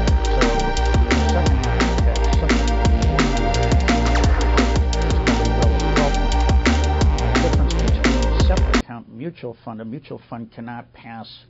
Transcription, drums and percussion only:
0.07 kick loud
0.07 closed hi-hat medium
0.25 closed hi-hat medium
0.42 snare loud
0.42 closed hi-hat medium
0.59 closed hi-hat medium
0.77 closed hi-hat medium
0.86 closed hi-hat soft
0.94 kick loud
0.94 closed hi-hat medium
1.12 snare loud
1.12 closed hi-hat medium
1.20 closed hi-hat soft
1.29 closed hi-hat medium
1.46 kick loud
1.46 closed hi-hat loud
1.64 closed hi-hat medium
1.81 snare loud
1.81 closed hi-hat medium
1.98 kick loud
1.98 closed hi-hat medium
2.16 closed hi-hat medium
2.24 closed hi-hat soft
2.33 kick medium
2.33 closed hi-hat medium
2.50 snare loud
2.50 closed hi-hat medium
2.59 closed hi-hat soft
2.68 closed hi-hat medium
2.85 kick loud
2.85 closed hi-hat loud
3.02 kick medium
3.02 closed hi-hat medium
3.20 snare loud
3.20 closed hi-hat medium
3.37 closed hi-hat medium
3.54 closed hi-hat loud
3.63 closed hi-hat soft
3.72 kick loud
3.72 closed hi-hat medium
3.80 closed hi-hat soft
3.89 snare loud
3.89 closed hi-hat medium
3.98 closed hi-hat soft
4.06 snare soft
4.06 closed hi-hat medium
4.24 kick loud
4.24 closed hi-hat loud
4.41 closed hi-hat medium
4.58 snare loud
4.58 closed hi-hat medium
4.76 kick loud
4.76 closed hi-hat medium
4.93 closed hi-hat loud
5.02 closed hi-hat soft
5.10 kick medium
5.10 closed hi-hat medium
5.28 snare loud
5.28 closed hi-hat loud
5.36 closed hi-hat soft
5.45 closed hi-hat medium
5.62 kick loud
5.62 closed hi-hat medium
5.80 closed hi-hat medium
5.97 snare loud
5.97 closed hi-hat medium
6.14 closed hi-hat medium
6.32 closed hi-hat medium
6.40 closed hi-hat soft
6.49 kick loud
6.49 closed hi-hat medium
6.66 snare loud
6.66 closed hi-hat medium
6.75 closed hi-hat soft
6.84 closed hi-hat medium
7.01 kick loud
7.01 closed hi-hat medium
7.18 closed hi-hat medium
7.36 snare loud
7.36 closed hi-hat medium
7.53 kick loud
7.53 closed hi-hat medium
7.70 closed hi-hat medium
7.79 closed hi-hat soft
7.88 kick medium
7.88 closed hi-hat medium
8.05 snare loud
8.05 closed hi-hat medium
8.14 closed hi-hat soft
8.22 closed hi-hat medium
8.40 kick loud
8.40 closed hi-hat medium
8.57 kick medium
8.57 closed hi-hat medium
8.74 snare loud
8.74 closed hi-hat medium

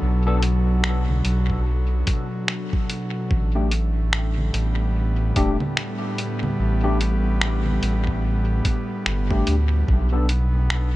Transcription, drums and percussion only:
0.43 closed hi-hat medium
0.84 finger snap medium
1.08 low conga medium
1.25 closed hi-hat medium
1.50 kick medium
2.07 kick loud
2.07 closed hi-hat medium
2.48 finger snap medium
2.73 kick loud
2.90 closed hi-hat medium
3.31 kick loud
3.71 closed hi-hat medium
4.13 finger snap medium
4.37 low conga medium
4.54 closed hi-hat medium
5.36 kick loud
5.36 closed hi-hat medium
5.60 low conga medium
5.77 finger snap medium
6.18 closed hi-hat medium
6.43 low conga medium
7.01 closed hi-hat soft
7.41 finger snap medium
7.66 low conga medium
7.83 closed hi-hat soft
8.07 kick medium
8.65 kick loud
8.65 closed hi-hat medium
9.06 finger snap medium
9.31 kick loud
9.47 closed hi-hat medium
9.88 kick loud
10.29 closed hi-hat soft
10.70 finger snap medium

